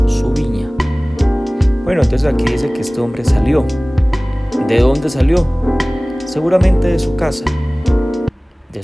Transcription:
0.00 0.64 G1 medium
0.00 1.05 A#3 medium
0.00 1.06 C4 medium
0.00 1.06 D4 medium
0.00 1.07 F4 medium
0.00 1.07 A4 medium
0.36 closed hi-hat medium
0.78 1.13 D2 medium
0.78 cross-stick loud
0.78 closed hi-hat medium
1.17 2.10 A#3 medium
1.17 2.10 C4 medium
1.17 2.11 D4 medium
1.17 2.11 F4 medium
1.17 closed hi-hat medium
1.21 2.12 G4 loud
1.21 kick medium
1.47 closed hi-hat soft
1.61 kick medium
1.61 closed hi-hat medium
1.88 muted fingered electric bass stroke medium
2.02 2.59 A1 medium
2.02 kick medium
2.02 closed hi-hat medium
2.29 3.17 A#3 medium
2.29 3.18 C4 medium
2.29 3.18 D4 medium
2.29 3.19 F4 medium
2.34 3.20 A4 medium
2.47 cross-stick medium
2.47 closed hi-hat medium
2.87 closed hi-hat medium
3.25 3.97 C2 loud
3.25 4.38 B3 medium
3.25 4.39 C4 medium
3.25 4.40 D4 medium
3.25 4.40 E4 medium
3.25 kick loud
3.29 4.41 G4 medium
3.29 closed hi-hat medium
3.69 closed hi-hat medium
3.98 kick medium
4.13 4.47 G1 loud
4.13 cross-stick loud
4.13 closed hi-hat medium
4.52 5.44 B3 medium
4.52 5.44 C4 medium
4.52 5.45 D4 medium
4.52 closed hi-hat medium
4.56 4.62 D#4 medium
4.56 5.46 G4 medium
4.62 5.49 E4 medium
4.78 kick medium
4.78 closed hi-hat soft
4.95 closed hi-hat medium
5.20 muted fingered electric bass stroke medium
5.20 kick medium
5.37 5.93 E1 medium
5.37 closed hi-hat medium
5.62 6.51 B3 medium
5.62 6.51 C4 medium
5.62 6.52 D4 medium
5.62 6.52 E4 medium
5.67 6.53 G4 medium
5.80 cross-stick loud
5.80 closed hi-hat medium
6.20 closed hi-hat medium
6.60 7.31 G1 medium
6.60 7.73 A#3 medium
6.60 7.73 C4 medium
6.60 7.74 D4 medium
6.60 7.75 F4 medium
6.60 kick loud
6.60 closed hi-hat medium
6.66 6.72 G4 medium
6.72 7.79 A4 medium
7.03 closed hi-hat medium
7.46 7.80 D2 medium
7.46 cross-stick loud
7.46 closed hi-hat medium
7.85 8.29 A#3 medium
7.85 8.29 C4 medium
7.85 8.29 D4 medium
7.85 8.29 F4 medium
7.85 kick medium
7.85 closed hi-hat medium
7.90 8.29 A4 medium
8.14 closed hi-hat soft

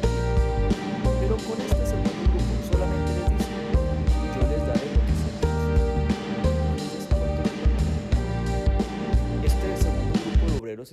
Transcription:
0.01 0.47 A#1 loud
0.01 1.60 F3 loud
0.01 1.60 G3 loud
0.01 1.60 A#3 loud
0.01 1.60 D4 medium
0.01 1.60 G4 loud
0.01 0.67 A#4 loud
0.01 closed hi-hat medium
0.37 kick medium
0.37 closed hi-hat medium
0.57 0.68 G1 medium
0.70 snare loud
0.70 closed hi-hat medium
1.04 1.32 A#1 medium
1.04 1.23 C5 medium
1.04 closed hi-hat medium
1.39 closed hi-hat medium
1.58 snare soft
1.70 1.99 G1 medium
1.70 2.50 F3 loud
1.70 2.50 G3 medium
1.70 2.51 A#3 medium
1.70 2.51 D4 medium
1.70 2.51 G4 loud
1.70 2.68 D5 medium
1.70 kick loud
1.70 closed hi-hat medium
2.05 snare loud
2.05 closed hi-hat medium
2.25 kick medium
2.39 2.55 A#1 medium
2.39 closed hi-hat medium
2.73 3.17 D#2 loud
2.73 3.99 D#3 loud
2.73 4.00 G3 medium
2.73 4.00 A#3 medium
2.73 4.00 D4 loud
2.73 4.00 G4 loud
2.73 3.37 A#4 loud
2.73 kick loud
2.73 closed hi-hat medium
3.07 closed hi-hat medium
3.27 3.38 D2 medium
3.27 kick medium
3.40 snare loud
3.40 closed hi-hat medium
3.74 4.02 D#2 loud
3.74 3.92 C5 medium
3.74 kick medium
3.74 closed hi-hat medium
4.07 5.03 G3 medium
4.07 5.03 A#3 medium
4.07 5.03 D4 medium
4.07 5.02 D#4 loud
4.07 5.03 G4 loud
4.07 kick medium
4.07 closed hi-hat medium
4.41 4.69 D2 medium
4.41 5.38 D5 medium
4.41 kick loud
4.41 closed hi-hat medium
4.75 snare loud
4.75 closed hi-hat medium
4.95 kick medium
5.09 5.25 D#2 medium
5.09 open hi-hat medium
5.41 5.87 D#2 loud
5.41 6.99 D#3 loud
5.41 7.00 G3 medium
5.41 7.00 A#3 loud
5.41 7.00 D4 medium
5.41 7.00 G4 loud
5.41 6.06 A#4 loud
5.41 closed hi-hat medium
5.76 kick medium
5.76 closed hi-hat medium
5.96 6.07 D2 medium
6.10 snare loud
6.10 closed hi-hat medium
6.44 6.71 D#2 medium
6.44 6.62 C5 medium
6.44 closed hi-hat medium
6.78 closed hi-hat medium
7.11 7.39 D2 medium
7.11 7.90 G3 medium
7.11 7.91 A#3 loud
7.11 7.91 D4 medium
7.11 7.90 D#4 medium
7.11 7.91 G4 loud
7.11 8.09 D5 medium
7.11 kick loud
7.11 closed hi-hat medium
7.45 snare loud
7.45 closed hi-hat medium
7.65 kick medium
7.78 7.95 D#2 medium
7.78 closed hi-hat medium
8.12 8.56 A#1 loud
8.12 9.38 F3 loud
8.12 9.38 G3 loud
8.12 9.38 A#3 loud
8.12 9.38 D4 medium
8.12 9.38 G4 loud
8.12 kick loud
8.12 closed hi-hat medium
8.46 closed hi-hat medium
8.66 8.77 G1 medium
8.66 kick medium
8.79 snare loud
8.79 closed hi-hat medium
9.13 9.41 A#1 medium
9.13 kick medium
9.13 closed hi-hat medium
9.46 10.41 F3 loud
9.46 10.41 G3 loud
9.46 10.41 A#3 medium
9.46 10.41 D4 loud
9.46 10.41 G4 loud
9.46 kick loud
9.46 closed hi-hat medium
9.81 10.09 G1 medium
9.81 kick loud
9.81 closed hi-hat medium
10.14 snare loud
10.14 closed hi-hat medium
10.35 kick loud
10.48 10.59 A#1 medium
10.48 closed hi-hat medium

